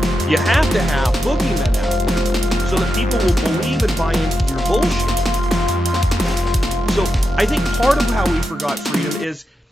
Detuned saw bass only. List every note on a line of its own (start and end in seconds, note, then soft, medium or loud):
0.00 0.18 F1 medium
0.20 0.70 F2 loud
0.71 1.04 F1 medium
1.06 1.56 F1 loud
1.57 2.41 F1 medium
2.43 2.93 F1 loud
2.94 3.44 G1 loud
3.80 4.30 F1 loud
4.31 5.16 F1 loud
5.17 5.67 F1 loud
5.68 6.18 F2 loud
6.20 6.53 F1 medium
6.54 7.04 F1 medium
7.06 7.90 F1 loud
7.91 8.41 F1 loud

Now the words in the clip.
You have to have boogeymen out there so that people will believe and buy into your bullshit. So I think part of how we forgot freedom is